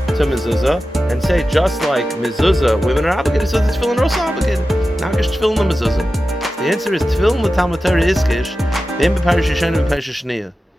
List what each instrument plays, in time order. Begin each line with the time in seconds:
0.08 fm bass D2, grand piano A3 D4 F4 A4, marimba A4, kick, shaker
0.23 shaker
0.37 closed hi-hat, shaker
0.51 grand piano A3 D4 F4 A4, marimba C5, kick, shaker
0.66 shaker
0.81 shaker
0.95 fm bass D2, grand piano A3 D4 F4 A4, marimba D5, closed hi-hat, shaker
1.09 shaker
1.23 fm bass G1, grand piano A#3 D4 G4 A#4, marimba D5, kick, shaker
1.38 cross-stick, shaker
1.52 kick, closed hi-hat, shaker
1.67 grand piano A#3 D4 G4 A#4, shaker
1.81 clap, shaker
1.96 grand piano A#3 D4 G4 A#4, shaker
2.10 marimba A#4, closed hi-hat, shaker
2.25 cross-stick, shaker
2.39 fm bass D2, grand piano A3 D4 F4 A4, marimba A4, kick, shaker
2.54 shaker
2.68 closed hi-hat, shaker
2.82 grand piano A3 D4 F4 A4, marimba C5, kick, shaker
2.97 cross-stick, shaker
3.11 shaker
3.25 fm bass D2, grand piano A3 D4 F4 A4, marimba D5, kick, cross-stick, closed hi-hat, shaker
3.40 cross-stick, shaker
3.54 fm bass C2, grand piano G3 C4 D#4 G4, marimba D#5, kick, shaker
3.69 cross-stick, shaker
3.83 closed hi-hat, shaker
3.97 grand piano G3 C4 D#4 G4, kick, shaker
4.12 clap, shaker
4.26 grand piano G3 C4 D#4 G4, shaker
4.41 fm bass C2, marimba C5, closed hi-hat, shaker
4.55 shaker
4.70 fm bass D2, grand piano A3 D4 F4 A4, marimba A4, kick, shaker
4.84 shaker
4.99 closed hi-hat, shaker
5.13 grand piano A3 D4 F4 A4, marimba C5, kick, shaker
5.28 shaker
5.42 shaker
5.56 fm bass D2, grand piano A3 D4 F4 A4, marimba D5, closed hi-hat, shaker
5.71 shaker
5.85 fm bass G1, grand piano A#3 D4 G4 A#4, marimba D5, kick, shaker
6.00 cross-stick, shaker
6.14 kick, closed hi-hat, shaker
6.28 grand piano A#3 D4 G4 A#4, shaker
6.43 clap, shaker
6.57 grand piano A#3 D4 G4 A#4, shaker
6.72 marimba A#4, closed hi-hat, shaker
6.86 cross-stick, shaker
7.00 fm bass D2, grand piano A3 D4 F4 A4, marimba A4, kick, shaker
7.15 shaker
7.30 closed hi-hat, shaker
7.44 grand piano A3 D4 F4 A4, marimba C5, kick, shaker
7.58 cross-stick, shaker
7.73 shaker
7.87 fm bass D2, grand piano A3 D4 F4 A4, marimba D5, kick, cross-stick, closed hi-hat, shaker
8.02 cross-stick, shaker
8.16 fm bass C2, grand piano G3 C4 D#4 G4, marimba D#5, kick, shaker
8.31 cross-stick, shaker
8.45 closed hi-hat, shaker
8.59 grand piano G3 C4 D#4 G4, kick, shaker
8.74 clap, shaker
8.88 grand piano G3 C4 D#4 G4, shaker
9.03 fm bass C2, marimba C5, closed hi-hat, shaker
9.17 shaker
9.31 fm bass D2, grand piano A3 D4 F4 A4, marimba A4, kick, shaker
9.46 shaker
9.60 closed hi-hat, shaker
9.74 grand piano A3 D4 F4 A4, marimba C5, kick, shaker
9.89 shaker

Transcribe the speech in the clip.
to mezuzah and say just like mezuzah, women are obligated, so the tefillin are also obligated. Nagish tefillin the mezuzah. So the answer is tefillin the Talmud Torah iskish, then b'parish yishanim b'parish shniya.